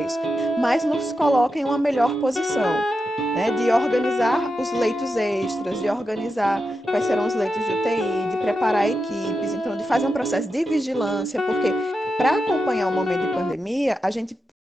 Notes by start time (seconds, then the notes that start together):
Already playing: E4
0.08 muted clean electric guitar stroke
0.24 D4 G#4 B4
0.37 D4 G#4 B4
0.53 muted clean electric guitar stroke
0.81 muted clean electric guitar stroke
0.93 D4 G#4 B4
1.09 muted clean electric guitar stroke
1.21 D4 G#4 B4
1.38 muted clean electric guitar stroke
1.49 muted clean electric guitar stroke
1.65 D4 G#4 B4
1.78 muted clean electric guitar stroke
1.93 D4 G#4 B4
2.06 D4 G#4 C#5
2.22 muted clean electric guitar stroke
2.34 F#4, muted clean electric guitar stroke
2.50 D4 A4 B4
2.62 G#4 A4 B4
2.78 muted clean electric guitar stroke
2.91 A4
3.06 muted clean electric guitar stroke
3.18 D4 A4 B4
3.34 muted clean electric guitar stroke
3.46 D4 F#4 A4 B4
3.62 muted clean electric guitar stroke
3.75 muted clean electric guitar stroke
3.90 D4 A4 B4
4.03 F#4, muted clean electric guitar stroke
4.19 D4 A4 B4
4.31 C#4 F4 C#5
4.47 muted clean electric guitar stroke
4.59 muted clean electric guitar stroke
4.75 C#4 F4 B4
4.87 C#4 F4 B4
5.03 muted clean electric guitar stroke
5.31 muted clean electric guitar stroke
5.42 C#4 F4 B4
5.59 muted clean electric guitar stroke
5.72 C#4 F4 B4
5.88 muted clean electric guitar stroke
6.00 muted clean electric guitar stroke
6.16 C#4 F4 B4
6.28 muted clean electric guitar stroke
6.44 C#4 F4 B4
6.56 C#4 F4 C#5
6.72 muted clean electric guitar stroke
6.84 F#4, muted clean electric guitar stroke
7.01 E4 A4 C#5
7.13 E4 A4 C#5
7.29 muted clean electric guitar stroke
7.44 A4
7.57 muted clean electric guitar stroke
7.69 E4 A4 C#5
7.85 muted clean electric guitar stroke
7.97 E4 F#4 A4 C#5
8.13 muted clean electric guitar stroke
8.25 muted clean electric guitar stroke
8.41 E4 A4 C#5
8.53 F#4, muted clean electric guitar stroke
8.69 E4 A4 C#5
8.81 D4 E4 G#4 C#5
8.97 muted clean electric guitar stroke
9.09 muted clean electric guitar stroke
9.24 D4 G#4 B4
9.37 D4 G#4 B4
9.54 muted clean electric guitar stroke
9.82 muted clean electric guitar stroke
9.94 D4 G#4 B4
10.10 muted clean electric guitar stroke
10.22 D4 G#4 B4
10.38 muted clean electric guitar stroke
10.50 muted clean electric guitar stroke
10.66 D4 G#4 B4
10.79 muted clean electric guitar stroke
10.94 D4 G#4 B4
11.07 D4 G#4 C#5
11.23 muted clean electric guitar stroke
11.35 F#4, muted clean electric guitar stroke
11.51 D4 A4 B4
11.63 D4 A4 B4
11.79 muted clean electric guitar stroke
11.94 A4
12.07 muted clean electric guitar stroke
12.19 D4 A4 B4
12.36 muted clean electric guitar stroke
12.47 D4 F#4 A4 B4
12.64 muted clean electric guitar stroke
12.76 muted clean electric guitar stroke
12.92 D4 A4 B4
13.04 F#4, muted clean electric guitar stroke
13.20 D4 A4 B4
13.32 C#4 F4 C#5
13.48 muted clean electric guitar stroke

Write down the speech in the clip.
isso. Mas nos coloca em uma melhor posição né, de organizar os leitos extras, de organizar quais serão os leitos de UTI, de preparar equipes, então de fazer um processo de vigilância, porque para acompanhar o momento de pandemia, a gente